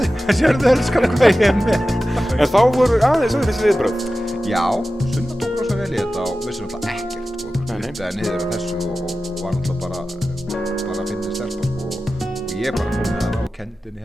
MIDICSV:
0, 0, Header, 1, 5, 480
1, 0, Start_track
1, 0, Key_signature, -5, "minor"
1, 0, Tempo, 566038
1, 1226, Time_signature, 4, 2, 24, 8
1, 11420, End_track
2, 0, Start_track
2, 0, Title_t, "Tine electric piano"
2, 0, Program_c, 0, 4
2, 0, Note_on_c, 0, 58, 91
2, 0, Note_on_c, 0, 65, 77
2, 0, Note_on_c, 0, 69, 88
2, 0, Note_on_c, 0, 72, 84
2, 0, Note_on_c, 0, 75, 79
2, 0, Note_on_c, 0, 78, 107
2, 593, Note_off_c, 0, 58, 0
2, 599, Note_off_c, 0, 65, 0
2, 604, Note_off_c, 0, 69, 0
2, 608, Note_off_c, 0, 72, 0
2, 614, Note_off_c, 0, 75, 0
2, 615, Note_on_c, 0, 58, 83
2, 620, Note_off_c, 0, 78, 0
2, 627, Note_on_c, 0, 65, 83
2, 637, Note_on_c, 0, 69, 75
2, 647, Note_on_c, 0, 72, 74
2, 657, Note_on_c, 0, 75, 80
2, 668, Note_on_c, 0, 78, 97
2, 1189, Note_off_c, 0, 58, 0
2, 1195, Note_off_c, 0, 65, 0
2, 1200, Note_off_c, 0, 69, 0
2, 1200, Note_on_c, 0, 58, 77
2, 1205, Note_off_c, 0, 72, 0
2, 1210, Note_off_c, 0, 75, 0
2, 1211, Note_on_c, 0, 65, 70
2, 1215, Note_off_c, 0, 78, 0
2, 1219, Note_on_c, 0, 69, 70
2, 1230, Note_on_c, 0, 72, 67
2, 1241, Note_on_c, 0, 75, 68
2, 1251, Note_on_c, 0, 81, 84
2, 2387, Note_off_c, 0, 58, 0
2, 2393, Note_off_c, 0, 65, 0
2, 2397, Note_off_c, 0, 69, 0
2, 2402, Note_off_c, 0, 72, 0
2, 2408, Note_off_c, 0, 75, 0
2, 2413, Note_off_c, 0, 81, 0
2, 2892, Note_on_c, 0, 58, 74
2, 2897, Note_on_c, 0, 65, 72
2, 2905, Note_on_c, 0, 69, 73
2, 2909, Note_on_c, 0, 72, 71
2, 2914, Note_on_c, 0, 75, 74
2, 2921, Note_on_c, 0, 78, 88
2, 3107, Note_off_c, 0, 58, 0
2, 3116, Note_off_c, 0, 65, 0
2, 3117, Note_on_c, 0, 58, 61
2, 3120, Note_off_c, 0, 69, 0
2, 3122, Note_off_c, 0, 72, 0
2, 3125, Note_off_c, 0, 75, 0
2, 3127, Note_on_c, 0, 65, 60
2, 3128, Note_off_c, 0, 78, 0
2, 3143, Note_on_c, 0, 68, 55
2, 3156, Note_on_c, 0, 72, 59
2, 3169, Note_on_c, 0, 73, 66
2, 6946, Note_off_c, 0, 58, 0
2, 6951, Note_off_c, 0, 65, 0
2, 6957, Note_on_c, 0, 53, 65
2, 6959, Note_off_c, 0, 68, 0
2, 6965, Note_off_c, 0, 72, 0
2, 6971, Note_on_c, 0, 65, 59
2, 6972, Note_off_c, 0, 73, 0
2, 6983, Note_on_c, 0, 68, 58
2, 6998, Note_on_c, 0, 72, 60
2, 7009, Note_on_c, 0, 75, 74
2, 8866, Note_off_c, 0, 53, 0
2, 8873, Note_off_c, 0, 65, 0
2, 8879, Note_off_c, 0, 68, 0
2, 8882, Note_on_c, 0, 56, 66
2, 8886, Note_off_c, 0, 72, 0
2, 8892, Note_off_c, 0, 75, 0
2, 8894, Note_on_c, 0, 63, 63
2, 8908, Note_on_c, 0, 66, 61
2, 8919, Note_on_c, 0, 70, 60
2, 8936, Note_on_c, 0, 73, 73
2, 10788, Note_off_c, 0, 56, 0
2, 10794, Note_off_c, 0, 63, 0
2, 10796, Note_on_c, 0, 58, 93
2, 10801, Note_off_c, 0, 66, 0
2, 10807, Note_off_c, 0, 70, 0
2, 10811, Note_on_c, 0, 65, 89
2, 10815, Note_off_c, 0, 73, 0
2, 10823, Note_on_c, 0, 68, 86
2, 10836, Note_on_c, 0, 72, 82
2, 10851, Note_on_c, 0, 73, 104
2, 11420, Note_off_c, 0, 58, 0
2, 11420, Note_off_c, 0, 65, 0
2, 11420, Note_off_c, 0, 68, 0
2, 11420, Note_off_c, 0, 72, 0
2, 11420, Note_off_c, 0, 73, 0
2, 11420, End_track
3, 0, Start_track
3, 0, Title_t, "Nylon-string guitar"
3, 0, Program_c, 1, 24
3, 4594, Note_on_c, 1, 70, 89
3, 5037, Note_off_c, 1, 70, 0
3, 5067, Note_on_c, 1, 68, 82
3, 5786, Note_off_c, 1, 68, 0
3, 5790, Note_on_c, 1, 65, 78
3, 6714, Note_off_c, 1, 65, 0
3, 10353, Note_on_c, 1, 66, 79
3, 10833, Note_off_c, 1, 66, 0
3, 10836, Note_on_c, 1, 68, 93
3, 11055, Note_off_c, 1, 68, 0
3, 11080, Note_on_c, 1, 65, 85
3, 11420, Note_off_c, 1, 65, 0
3, 11420, End_track
4, 0, Start_track
4, 0, Title_t, "Fretless electric bass"
4, 0, Program_c, 2, 35
4, 29, Note_on_c, 2, 34, 99
4, 109, Note_off_c, 2, 34, 0
4, 506, Note_on_c, 2, 34, 81
4, 797, Note_off_c, 2, 34, 0
4, 876, Note_on_c, 2, 41, 97
4, 1159, Note_off_c, 2, 41, 0
4, 1228, Note_on_c, 2, 34, 100
4, 1518, Note_off_c, 2, 34, 0
4, 1598, Note_on_c, 2, 34, 88
4, 1880, Note_off_c, 2, 34, 0
4, 1946, Note_on_c, 2, 34, 100
4, 2027, Note_off_c, 2, 34, 0
4, 2425, Note_on_c, 2, 34, 87
4, 2507, Note_off_c, 2, 34, 0
4, 2796, Note_on_c, 2, 46, 88
4, 2864, Note_off_c, 2, 46, 0
4, 10825, Note_on_c, 2, 34, 94
4, 11116, Note_off_c, 2, 34, 0
4, 11198, Note_on_c, 2, 34, 90
4, 11420, Note_off_c, 2, 34, 0
4, 11420, End_track
5, 0, Start_track
5, 0, Title_t, "Drums"
5, 29, Note_on_c, 9, 36, 91
5, 29, Note_on_c, 9, 46, 31
5, 30, Note_on_c, 9, 82, 76
5, 113, Note_off_c, 9, 46, 0
5, 114, Note_off_c, 9, 36, 0
5, 115, Note_off_c, 9, 82, 0
5, 162, Note_on_c, 9, 46, 46
5, 163, Note_on_c, 9, 82, 30
5, 247, Note_off_c, 9, 46, 0
5, 248, Note_off_c, 9, 82, 0
5, 268, Note_on_c, 9, 46, 57
5, 269, Note_on_c, 9, 36, 55
5, 270, Note_on_c, 9, 82, 43
5, 277, Note_on_c, 9, 60, 51
5, 353, Note_off_c, 9, 46, 0
5, 354, Note_off_c, 9, 36, 0
5, 355, Note_off_c, 9, 82, 0
5, 362, Note_off_c, 9, 60, 0
5, 401, Note_on_c, 9, 64, 63
5, 402, Note_on_c, 9, 82, 27
5, 485, Note_off_c, 9, 64, 0
5, 487, Note_off_c, 9, 82, 0
5, 509, Note_on_c, 9, 60, 74
5, 510, Note_on_c, 9, 46, 31
5, 510, Note_on_c, 9, 64, 60
5, 512, Note_on_c, 9, 82, 75
5, 594, Note_off_c, 9, 60, 0
5, 595, Note_off_c, 9, 46, 0
5, 595, Note_off_c, 9, 64, 0
5, 596, Note_off_c, 9, 82, 0
5, 640, Note_on_c, 9, 46, 41
5, 642, Note_on_c, 9, 82, 31
5, 725, Note_off_c, 9, 46, 0
5, 726, Note_off_c, 9, 82, 0
5, 748, Note_on_c, 9, 37, 90
5, 750, Note_on_c, 9, 82, 39
5, 833, Note_off_c, 9, 37, 0
5, 835, Note_off_c, 9, 82, 0
5, 882, Note_on_c, 9, 82, 28
5, 883, Note_on_c, 9, 60, 52
5, 966, Note_off_c, 9, 82, 0
5, 967, Note_off_c, 9, 60, 0
5, 987, Note_on_c, 9, 64, 72
5, 988, Note_off_c, 9, 64, 0
5, 988, Note_on_c, 9, 46, 52
5, 988, Note_on_c, 9, 64, 65
5, 989, Note_on_c, 9, 63, 57
5, 989, Note_on_c, 9, 82, 70
5, 1072, Note_off_c, 9, 46, 0
5, 1072, Note_off_c, 9, 64, 0
5, 1073, Note_off_c, 9, 63, 0
5, 1074, Note_off_c, 9, 82, 0
5, 1120, Note_on_c, 9, 60, 74
5, 1121, Note_on_c, 9, 46, 47
5, 1122, Note_on_c, 9, 82, 31
5, 1205, Note_off_c, 9, 60, 0
5, 1206, Note_off_c, 9, 46, 0
5, 1207, Note_off_c, 9, 82, 0
5, 1228, Note_on_c, 9, 36, 108
5, 1229, Note_on_c, 9, 46, 59
5, 1230, Note_on_c, 9, 82, 42
5, 1313, Note_off_c, 9, 36, 0
5, 1313, Note_off_c, 9, 46, 0
5, 1315, Note_off_c, 9, 82, 0
5, 1361, Note_on_c, 9, 63, 93
5, 1361, Note_on_c, 9, 82, 29
5, 1446, Note_off_c, 9, 63, 0
5, 1446, Note_off_c, 9, 82, 0
5, 1466, Note_on_c, 9, 46, 57
5, 1468, Note_on_c, 9, 82, 70
5, 1470, Note_on_c, 9, 60, 54
5, 1551, Note_off_c, 9, 46, 0
5, 1552, Note_off_c, 9, 82, 0
5, 1555, Note_off_c, 9, 60, 0
5, 1600, Note_on_c, 9, 46, 47
5, 1601, Note_on_c, 9, 82, 33
5, 1685, Note_off_c, 9, 46, 0
5, 1686, Note_off_c, 9, 82, 0
5, 1707, Note_on_c, 9, 37, 103
5, 1707, Note_on_c, 9, 46, 62
5, 1709, Note_on_c, 9, 82, 45
5, 1713, Note_on_c, 9, 60, 81
5, 1792, Note_off_c, 9, 37, 0
5, 1792, Note_off_c, 9, 46, 0
5, 1794, Note_off_c, 9, 82, 0
5, 1798, Note_off_c, 9, 60, 0
5, 1838, Note_on_c, 9, 82, 26
5, 1923, Note_off_c, 9, 82, 0
5, 1946, Note_on_c, 9, 36, 107
5, 1946, Note_on_c, 9, 46, 29
5, 1947, Note_on_c, 9, 82, 72
5, 2030, Note_off_c, 9, 46, 0
5, 2031, Note_off_c, 9, 36, 0
5, 2032, Note_off_c, 9, 82, 0
5, 2078, Note_on_c, 9, 46, 47
5, 2079, Note_on_c, 9, 82, 32
5, 2091, Note_on_c, 9, 60, 47
5, 2163, Note_off_c, 9, 46, 0
5, 2164, Note_off_c, 9, 82, 0
5, 2176, Note_off_c, 9, 60, 0
5, 2184, Note_on_c, 9, 46, 58
5, 2184, Note_on_c, 9, 64, 62
5, 2185, Note_on_c, 9, 82, 41
5, 2268, Note_off_c, 9, 46, 0
5, 2268, Note_off_c, 9, 64, 0
5, 2270, Note_off_c, 9, 82, 0
5, 2317, Note_on_c, 9, 82, 27
5, 2319, Note_on_c, 9, 60, 82
5, 2402, Note_off_c, 9, 82, 0
5, 2403, Note_off_c, 9, 60, 0
5, 2423, Note_on_c, 9, 46, 34
5, 2424, Note_on_c, 9, 82, 79
5, 2426, Note_on_c, 9, 36, 57
5, 2508, Note_off_c, 9, 46, 0
5, 2509, Note_off_c, 9, 82, 0
5, 2511, Note_off_c, 9, 36, 0
5, 2556, Note_on_c, 9, 46, 44
5, 2556, Note_on_c, 9, 64, 76
5, 2557, Note_on_c, 9, 82, 31
5, 2640, Note_off_c, 9, 46, 0
5, 2640, Note_off_c, 9, 64, 0
5, 2642, Note_off_c, 9, 82, 0
5, 2665, Note_on_c, 9, 37, 87
5, 2665, Note_on_c, 9, 46, 30
5, 2666, Note_on_c, 9, 60, 56
5, 2667, Note_on_c, 9, 82, 40
5, 2750, Note_off_c, 9, 37, 0
5, 2750, Note_off_c, 9, 46, 0
5, 2751, Note_off_c, 9, 60, 0
5, 2751, Note_off_c, 9, 82, 0
5, 2800, Note_on_c, 9, 82, 29
5, 2884, Note_off_c, 9, 82, 0
5, 2905, Note_on_c, 9, 36, 94
5, 2906, Note_on_c, 9, 46, 52
5, 2906, Note_on_c, 9, 63, 62
5, 2908, Note_on_c, 9, 82, 74
5, 2909, Note_on_c, 9, 60, 72
5, 2913, Note_on_c, 9, 64, 76
5, 2990, Note_off_c, 9, 36, 0
5, 2990, Note_off_c, 9, 63, 0
5, 2991, Note_off_c, 9, 46, 0
5, 2992, Note_off_c, 9, 82, 0
5, 2994, Note_off_c, 9, 60, 0
5, 2998, Note_off_c, 9, 64, 0
5, 3038, Note_on_c, 9, 46, 44
5, 3040, Note_on_c, 9, 82, 31
5, 3123, Note_off_c, 9, 46, 0
5, 3125, Note_off_c, 9, 82, 0
5, 3148, Note_on_c, 9, 82, 36
5, 3233, Note_off_c, 9, 82, 0
5, 3281, Note_on_c, 9, 82, 27
5, 3366, Note_off_c, 9, 82, 0
5, 3388, Note_on_c, 9, 82, 68
5, 3472, Note_off_c, 9, 82, 0
5, 3520, Note_on_c, 9, 82, 28
5, 3605, Note_off_c, 9, 82, 0
5, 3629, Note_on_c, 9, 82, 38
5, 3714, Note_off_c, 9, 82, 0
5, 3760, Note_on_c, 9, 82, 23
5, 3845, Note_off_c, 9, 82, 0
5, 3867, Note_on_c, 9, 82, 65
5, 3952, Note_off_c, 9, 82, 0
5, 4001, Note_on_c, 9, 82, 25
5, 4085, Note_off_c, 9, 82, 0
5, 4110, Note_on_c, 9, 82, 38
5, 4194, Note_off_c, 9, 82, 0
5, 4241, Note_on_c, 9, 64, 47
5, 4242, Note_on_c, 9, 82, 25
5, 4326, Note_off_c, 9, 64, 0
5, 4327, Note_off_c, 9, 82, 0
5, 4349, Note_on_c, 9, 64, 54
5, 4350, Note_on_c, 9, 82, 65
5, 4433, Note_off_c, 9, 64, 0
5, 4435, Note_off_c, 9, 82, 0
5, 4483, Note_on_c, 9, 82, 28
5, 4568, Note_off_c, 9, 82, 0
5, 4591, Note_on_c, 9, 82, 35
5, 4676, Note_off_c, 9, 82, 0
5, 4722, Note_on_c, 9, 82, 26
5, 4806, Note_off_c, 9, 82, 0
5, 4829, Note_on_c, 9, 64, 50
5, 4830, Note_on_c, 9, 82, 64
5, 4913, Note_off_c, 9, 64, 0
5, 4915, Note_off_c, 9, 82, 0
5, 4961, Note_on_c, 9, 82, 28
5, 5046, Note_off_c, 9, 82, 0
5, 5070, Note_on_c, 9, 82, 41
5, 5155, Note_off_c, 9, 82, 0
5, 5201, Note_on_c, 9, 82, 27
5, 5286, Note_off_c, 9, 82, 0
5, 5309, Note_on_c, 9, 82, 66
5, 5394, Note_off_c, 9, 82, 0
5, 5440, Note_on_c, 9, 82, 29
5, 5525, Note_off_c, 9, 82, 0
5, 5547, Note_on_c, 9, 82, 41
5, 5631, Note_off_c, 9, 82, 0
5, 5679, Note_on_c, 9, 82, 25
5, 5764, Note_off_c, 9, 82, 0
5, 5787, Note_on_c, 9, 82, 66
5, 5871, Note_off_c, 9, 82, 0
5, 5919, Note_on_c, 9, 82, 29
5, 6004, Note_off_c, 9, 82, 0
5, 6026, Note_on_c, 9, 82, 40
5, 6111, Note_off_c, 9, 82, 0
5, 6159, Note_on_c, 9, 82, 27
5, 6244, Note_off_c, 9, 82, 0
5, 6268, Note_on_c, 9, 82, 68
5, 6353, Note_off_c, 9, 82, 0
5, 6399, Note_on_c, 9, 64, 61
5, 6400, Note_on_c, 9, 82, 27
5, 6484, Note_off_c, 9, 64, 0
5, 6485, Note_off_c, 9, 82, 0
5, 6507, Note_on_c, 9, 82, 35
5, 6592, Note_off_c, 9, 82, 0
5, 6637, Note_on_c, 9, 82, 27
5, 6722, Note_off_c, 9, 82, 0
5, 6745, Note_on_c, 9, 82, 71
5, 6830, Note_off_c, 9, 82, 0
5, 6877, Note_on_c, 9, 82, 29
5, 6962, Note_off_c, 9, 82, 0
5, 6988, Note_on_c, 9, 82, 41
5, 7073, Note_off_c, 9, 82, 0
5, 7120, Note_on_c, 9, 82, 29
5, 7205, Note_off_c, 9, 82, 0
5, 7226, Note_on_c, 9, 82, 69
5, 7311, Note_off_c, 9, 82, 0
5, 7358, Note_on_c, 9, 82, 31
5, 7443, Note_off_c, 9, 82, 0
5, 7467, Note_on_c, 9, 82, 41
5, 7552, Note_off_c, 9, 82, 0
5, 7599, Note_on_c, 9, 82, 28
5, 7683, Note_off_c, 9, 82, 0
5, 7705, Note_on_c, 9, 82, 70
5, 7790, Note_off_c, 9, 82, 0
5, 7839, Note_on_c, 9, 82, 28
5, 7923, Note_off_c, 9, 82, 0
5, 7946, Note_on_c, 9, 82, 42
5, 8031, Note_off_c, 9, 82, 0
5, 8077, Note_on_c, 9, 64, 46
5, 8078, Note_on_c, 9, 82, 27
5, 8162, Note_off_c, 9, 64, 0
5, 8163, Note_off_c, 9, 82, 0
5, 8184, Note_on_c, 9, 64, 52
5, 8185, Note_on_c, 9, 82, 69
5, 8269, Note_off_c, 9, 64, 0
5, 8270, Note_off_c, 9, 82, 0
5, 8319, Note_on_c, 9, 82, 28
5, 8404, Note_off_c, 9, 82, 0
5, 8426, Note_on_c, 9, 82, 41
5, 8511, Note_off_c, 9, 82, 0
5, 8557, Note_on_c, 9, 82, 26
5, 8642, Note_off_c, 9, 82, 0
5, 8664, Note_on_c, 9, 64, 47
5, 8665, Note_on_c, 9, 82, 74
5, 8749, Note_off_c, 9, 64, 0
5, 8750, Note_off_c, 9, 82, 0
5, 8799, Note_on_c, 9, 82, 31
5, 8883, Note_off_c, 9, 82, 0
5, 8904, Note_on_c, 9, 82, 43
5, 8989, Note_off_c, 9, 82, 0
5, 9037, Note_on_c, 9, 82, 29
5, 9122, Note_off_c, 9, 82, 0
5, 9146, Note_on_c, 9, 82, 73
5, 9231, Note_off_c, 9, 82, 0
5, 9277, Note_on_c, 9, 82, 31
5, 9362, Note_off_c, 9, 82, 0
5, 9386, Note_on_c, 9, 82, 41
5, 9471, Note_off_c, 9, 82, 0
5, 9518, Note_on_c, 9, 82, 28
5, 9603, Note_off_c, 9, 82, 0
5, 9625, Note_on_c, 9, 82, 72
5, 9710, Note_off_c, 9, 82, 0
5, 9758, Note_on_c, 9, 82, 30
5, 9842, Note_off_c, 9, 82, 0
5, 9863, Note_on_c, 9, 64, 55
5, 9864, Note_on_c, 9, 82, 43
5, 9948, Note_off_c, 9, 64, 0
5, 9949, Note_off_c, 9, 82, 0
5, 9998, Note_on_c, 9, 82, 26
5, 10083, Note_off_c, 9, 82, 0
5, 10105, Note_on_c, 9, 82, 73
5, 10189, Note_off_c, 9, 82, 0
5, 10236, Note_on_c, 9, 64, 69
5, 10238, Note_on_c, 9, 82, 30
5, 10321, Note_off_c, 9, 64, 0
5, 10323, Note_off_c, 9, 82, 0
5, 10347, Note_on_c, 9, 82, 37
5, 10432, Note_off_c, 9, 82, 0
5, 10481, Note_on_c, 9, 82, 29
5, 10565, Note_off_c, 9, 82, 0
5, 10587, Note_on_c, 9, 82, 71
5, 10672, Note_off_c, 9, 82, 0
5, 10720, Note_on_c, 9, 82, 29
5, 10805, Note_off_c, 9, 82, 0
5, 10825, Note_on_c, 9, 60, 55
5, 10826, Note_on_c, 9, 36, 105
5, 10827, Note_on_c, 9, 46, 62
5, 10828, Note_on_c, 9, 82, 46
5, 10910, Note_off_c, 9, 60, 0
5, 10911, Note_off_c, 9, 36, 0
5, 10912, Note_off_c, 9, 46, 0
5, 10913, Note_off_c, 9, 82, 0
5, 10958, Note_on_c, 9, 63, 90
5, 10961, Note_on_c, 9, 82, 32
5, 11042, Note_off_c, 9, 63, 0
5, 11046, Note_off_c, 9, 82, 0
5, 11061, Note_on_c, 9, 60, 85
5, 11068, Note_on_c, 9, 46, 33
5, 11069, Note_on_c, 9, 82, 78
5, 11146, Note_off_c, 9, 60, 0
5, 11152, Note_off_c, 9, 46, 0
5, 11154, Note_off_c, 9, 82, 0
5, 11198, Note_on_c, 9, 46, 46
5, 11199, Note_on_c, 9, 82, 33
5, 11283, Note_off_c, 9, 46, 0
5, 11284, Note_off_c, 9, 82, 0
5, 11305, Note_on_c, 9, 37, 115
5, 11306, Note_on_c, 9, 36, 103
5, 11306, Note_on_c, 9, 82, 47
5, 11389, Note_off_c, 9, 37, 0
5, 11391, Note_off_c, 9, 36, 0
5, 11391, Note_off_c, 9, 82, 0
5, 11420, End_track
0, 0, End_of_file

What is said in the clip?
sérðu? elskan hvað ég er með? En þá voru aðeins öðru þessi viðbröð Já, Sunna tók rosa vel í þetta og vissi náttúrulega ekkert sko, eða niður að þessu og, og, og var náttúrulega bara bara að fyndi stelpa sko og, og ég bara fóð með hana og kendi henni